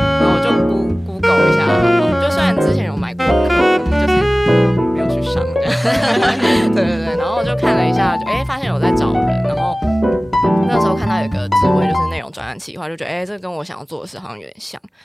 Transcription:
0.00 0.30 D#2 medium
0.00 0.62 C#4 loud
0.19 0.30 F3 medium
0.19 0.30 A#3 medium
0.19 0.30 D#4 medium
0.19 0.30 G#4 medium
0.19 0.31 C#5 medium
0.30 0.59 A#1 medium
0.49 0.88 F3 medium
0.49 0.88 A#3 medium
0.49 0.88 D#4 medium
0.49 0.88 G#4 medium
0.49 0.89 C#5 medium
0.60 0.89 C#2 medium
0.89 1.18 F2 medium
1.19 1.48 F#2 medium
1.23 1.66 A#4 loud
1.37 1.48 D#3 medium
1.37 1.48 G#3 medium
1.37 1.48 C#4 medium
1.37 1.49 F#4 medium
1.37 1.49 C5 medium
1.49 1.78 G#2 loud
1.67 2.06 F#3 medium
1.67 2.07 C4 medium
1.67 2.07 F4 medium
1.67 1.84 F#4 medium
1.67 2.07 A#4 medium
1.67 2.07 D#5 medium
1.78 2.07 A#2 medium
1.82 2.01 F4 medium
1.99 2.14 D#4 loud
2.08 2.37 F2 medium
2.12 2.28 C#4 medium
2.29 2.56 C#4 medium
2.38 2.55 F#2 medium
2.56 2.67 D#3 medium
2.56 2.67 G#3 medium
2.56 2.67 C#4 medium
2.56 2.68 F#4 medium
2.56 2.68 C5 medium
2.56 muted upright bass stroke soft
2.68 2.96 G#2 medium
2.97 3.26 F2 medium
3.19 3.32 C4 medium
3.27 3.56 C#2 loud
3.27 3.44 G#3 medium
3.27 3.44 C#4 medium
3.27 3.44 F#4 medium
3.27 3.45 C5 medium
3.27 3.45 F5 medium
3.31 3.47 D#4 medium
3.49 3.62 F4 loud
3.56 3.85 E2 medium
3.56 3.74 G#3 medium
3.56 3.74 C4 medium
3.56 3.74 D4 medium
3.56 3.74 E4 medium
3.56 3.74 B4 medium
3.61 3.77 F#4 loud
3.78 3.93 B3 medium
3.86 4.15 D2 loud
3.91 4.07 D4 medium
4.07 4.23 F#4 loud
4.17 4.45 C2 medium
4.21 4.73 G#4 loud
4.46 4.75 B1 medium
4.46 4.63 G#3 medium
4.46 4.63 C4 medium
4.46 4.63 D4 medium
4.46 4.64 E4 medium
4.46 4.64 B4 medium
4.76 5.05 E2 medium
4.76 5.21 F#3 medium
4.76 5.21 B3 medium
4.76 5.21 E4 medium
4.76 5.22 A4 medium
4.98 5.08 E5 medium
5.05 5.35 C2 medium
5.05 5.25 D5 medium
5.26 5.37 B4 medium
5.35 5.65 E2 medium
5.35 5.54 C5 medium
5.56 5.66 C#5 medium
5.65 5.95 B2 medium
5.65 5.85 D5 medium
5.86 5.96 E5 medium
5.95 6.24 A2 medium
5.95 6.15 D5 medium
6.16 6.23 G4 medium
6.24 6.54 G2 medium
6.43 6.82 F#3 medium
6.43 6.83 B3 medium
6.43 6.83 E4 medium
6.43 6.83 A4 medium
6.55 6.84 A2 medium
6.84 7.13 D2 medium
7.06 7.16 B4 medium
7.14 7.43 E2 medium
7.18 7.34 C5 medium
7.37 7.46 C#5 medium
7.44 7.73 C2 medium
7.48 7.64 D5 medium
7.63 8.02 F#3 medium
7.63 8.02 B3 medium
7.63 8.02 E4 medium
7.63 8.03 A4 medium
7.63 7.76 E5 medium
7.74 8.03 B1 medium
7.78 7.94 F#5 medium
7.96 8.06 G5 loud
8.03 8.32 D2 medium
8.09 8.25 A5 medium
8.26 8.52 C6 medium
8.33 8.51 C2 medium
8.51 muted upright bass stroke soft
8.63 8.92 B1 medium
8.82 9.22 F#3 medium
8.82 9.22 B3 medium
8.82 9.22 E4 medium
8.82 9.22 A4 medium
8.93 9.21 A1 medium
9.15 9.25 F#5 medium
9.22 9.52 B1 medium
9.27 9.43 E5 medium
9.45 9.55 D5 medium
9.52 9.70 C2 medium
9.57 9.83 G5 medium
9.71 muted upright bass stroke soft
9.82 10.11 D2 medium
9.82 9.84 D#5 soft
9.87 10.13 E5 medium
10.02 10.12 G3 medium
10.02 10.13 C4 medium
10.02 10.13 F#4 medium
10.02 10.13 B4 medium
10.12 10.24 E2 medium
10.22 10.32 C2 medium
10.32 10.42 A1 medium
10.32 10.44 B5 loud
10.43 10.71 F#2 medium
10.43 10.59 E3 medium
10.43 10.60 A3 medium
10.43 10.60 D4 medium
10.43 10.60 G4 medium
10.43 10.62 A5 medium
10.63 10.73 G5 medium
10.72 11.01 E2 medium
10.72 10.89 E3 medium
10.72 10.89 A3 medium
10.72 10.89 D4 medium
10.72 10.90 G4 medium
10.72 11.02 C6 medium
11.02 11.31 A2 medium
11.07 11.32 A5 medium
11.31 11.60 G2 medium
11.52 11.62 B5 loud
11.61 11.90 F#2 medium
11.61 11.78 D3 medium
11.61 11.79 G3 medium
11.61 11.79 C4 medium
11.61 11.79 F#4 medium
11.61 11.81 A5 medium
11.82 11.92 G5 loud
11.91 12.19 E2 medium
11.91 12.19 C6 loud

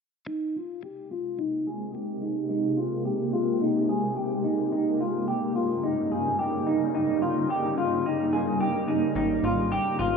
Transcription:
0.26 4.68 C3 medium
0.26 4.68 G#3 medium
0.26 10.16 A#3 medium
0.26 0.55 D#4 medium
0.26 4.68 G4 medium
0.56 0.83 F4 medium
0.83 1.11 G4 medium
1.11 1.39 F4 medium
1.38 1.66 D#4 medium
1.67 1.93 G#4 medium
1.94 2.21 G4 medium
2.21 2.48 D#4 medium
2.49 2.77 D#4 medium
2.77 3.05 F4 medium
3.05 3.33 G4 medium
3.33 3.61 F4 medium
3.61 3.89 D#4 medium
3.89 4.16 G#4 medium
4.16 4.44 G4 medium
4.44 4.71 D#4 medium
4.72 9.12 G2 medium
4.72 9.12 C#3 medium
4.72 9.12 G3 medium
4.72 9.12 D#4 medium
4.72 5.00 D#4 medium
5.00 5.27 F4 medium
5.28 5.55 G4 medium
5.55 5.83 F4 medium
5.84 6.11 D#4 medium
6.12 6.39 G#4 medium
6.39 6.66 G4 medium
6.67 6.93 D#4 medium
6.95 7.22 D#4 medium
7.22 7.50 F4 medium
7.50 7.77 G4 medium
7.78 8.05 F4 medium
8.06 8.33 D#4 medium
8.33 8.60 G#4 medium
8.60 8.88 G4 medium
8.88 9.15 D#4 medium
9.15 9.40 G#1 medium
9.15 10.16 C3 medium
9.15 10.16 G#3 medium
9.15 9.44 D#4 medium
9.15 10.16 G4 medium
9.43 9.80 G#1 medium
9.43 9.71 F4 medium
9.72 9.99 G4 medium
9.99 10.16 G#1 medium
9.99 10.16 F4 medium

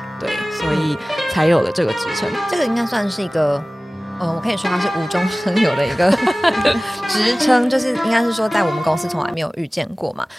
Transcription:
0.00 0.79 C2 medium
0.00 1.41 G2 medium
0.00 0.18 C3 medium
0.18 2.03 C3 medium
0.27 0.59 G#4 medium
0.60 1.09 A#4 medium
0.79 3.29 C2 medium
1.09 1.17 D5 medium
1.18 1.88 C5 medium
1.42 3.90 G2 medium
1.88 2.08 A#4 medium
2.03 2.66 C3 medium
2.08 2.25 G#4 medium
2.26 2.33 G#4 medium
2.34 3.94 G4 medium
2.66 4.53 C3 medium
3.29 5.77 C2 medium
3.91 6.37 G2 soft
4.53 5.14 C3 medium
4.65 4.69 G4 medium
4.69 4.77 F4 medium
4.79 5.14 G4 medium
5.14 7.00 C3 medium
5.14 5.56 G#4 medium
5.56 6.13 A#4 loud
5.77 8.22 C2 soft
6.18 6.53 G#4 medium
6.38 8.86 G2 medium
6.53 7.02 G4 medium
7.00 7.62 C3 soft
7.00 7.38 F4 medium
7.40 7.97 D4 medium
7.62 9.34 C3 medium
7.95 8.51 E4 medium
8.22 9.34 C2 medium
8.51 8.63 E4 medium
8.63 9.34 F4 medium
8.87 9.34 G2 medium

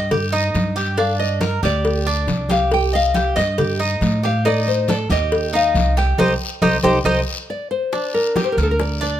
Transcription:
0.00 0.50 G2 medium
0.00 0.10 D#5 medium
0.00 0.29 G5 loud
0.11 0.32 G4 medium
0.11 cowbell loud
0.11 high conga soft
0.11 low conga medium
0.11 long guiro medium
0.32 0.75 D#4 medium
0.32 high conga soft
0.54 1.57 G2 medium
0.54 cowbell medium
0.54 high conga medium
0.54 short guiro medium
0.76 0.97 G4 medium
0.76 high conga soft
0.76 short guiro medium
0.97 1.40 D4 medium
0.97 1.18 F5 medium
0.97 cowbell loud
0.97 high conga soft
0.97 long guiro medium
1.19 1.64 D#5 loud
1.19 high conga soft
1.41 1.62 A#4 medium
1.41 cowbell medium
1.41 high conga medium
1.41 short guiro medium
1.63 2.24 D2 medium
1.63 2.05 G4 medium
1.63 2.51 D5 loud
1.63 high conga soft
1.63 short guiro medium
1.85 cowbell loud
1.85 high conga soft
1.85 long guiro medium
2.06 2.49 D4 medium
2.06 high conga soft
2.27 3.30 C2 medium
2.27 cowbell medium
2.27 high conga medium
2.27 short guiro medium
2.49 2.92 G4 medium
2.49 2.73 F5 loud
2.49 cowbell medium
2.49 high conga medium
2.49 short guiro medium
2.71 2.93 G5 loud
2.71 cowbell loud
2.71 high conga soft
2.71 long guiro medium
2.93 3.14 D#5 medium
2.93 3.35 F5 loud
2.93 high conga soft
3.14 3.36 G4 medium
3.14 cowbell medium
3.14 high conga medium
3.14 short guiro medium
3.36 3.98 G2 medium
3.36 3.57 D#5 medium
3.36 4.21 D#5 loud
3.36 cowbell medium
3.36 high conga soft
3.36 short guiro medium
3.58 3.79 G4 medium
3.58 cowbell loud
3.58 high conga soft
3.58 low conga medium
3.58 long guiro medium
3.80 4.22 D#4 medium
3.80 high conga soft
4.01 5.04 A2 loud
4.01 cowbell medium
4.01 high conga medium
4.01 short guiro medium
4.23 4.45 G4 medium
4.23 4.46 F5 loud
4.23 high conga soft
4.23 short guiro medium
4.45 4.87 D#4 medium
4.45 4.68 D5 medium
4.45 cowbell loud
4.45 high conga soft
4.45 long guiro medium
4.67 4.90 C5 medium
4.67 high conga soft
4.88 5.10 A4 medium
4.88 4.96 D5 medium
4.88 cowbell medium
4.88 high conga medium
4.88 short guiro medium
5.10 5.71 D#2 loud
5.10 5.52 G4 medium
5.10 5.52 D#5 loud
5.10 high conga soft
5.10 short guiro medium
5.32 cowbell loud
5.32 high conga soft
5.32 long guiro medium
5.53 5.96 D#4 medium
5.53 5.98 F5 loud
5.53 high conga soft
5.74 6.15 C2 medium
5.74 cowbell medium
5.74 high conga medium
5.74 short guiro medium
5.97 6.18 G4 medium
5.97 7.67 G5 medium
5.97 cowbell medium
5.97 short guiro medium
6.18 6.35 C2 loud
6.18 6.33 D#4 medium
6.18 6.33 G4 loud
6.18 6.33 C5 medium
6.18 cowbell loud
6.18 high conga loud
6.18 long guiro loud
6.62 6.79 C2 medium
6.62 6.76 D#4 loud
6.62 6.76 G4 medium
6.62 6.76 C5 medium
6.62 cowbell loud
6.62 high conga loud
6.62 long guiro loud
6.83 7.00 C2 medium
6.83 6.98 D#4 medium
6.83 6.98 G4 loud
6.83 6.98 C5 loud
6.83 cowbell loud
6.83 high conga loud
6.83 long guiro loud
7.05 7.21 C2 loud
7.05 7.19 D#4 loud
7.05 7.19 G4 medium
7.05 7.19 C5 medium
7.05 cowbell loud
7.05 high conga loud
7.05 long guiro medium
7.50 7.70 D5 medium
7.71 8.11 C5 medium
7.93 8.35 D4 medium
7.93 high bongo medium
7.93 high conga soft
7.93 long guiro medium
8.14 8.44 A#4 medium
8.14 high conga soft
8.36 8.57 G4 medium
8.36 high bongo medium
8.36 high conga loud
8.36 short guiro medium
8.44 8.52 C5 medium
8.52 8.61 A#4 medium
8.57 9.19 D2 medium
8.57 9.00 A#4 medium
8.57 high conga soft
8.57 short guiro medium
8.63 8.71 A4 medium
8.71 8.80 A#4 medium
8.80 9.00 D5 medium
8.80 high bongo medium
8.80 high conga soft
8.80 long guiro medium
9.01 9.20 D4 medium
9.01 9.20 D5 medium
9.01 high conga soft

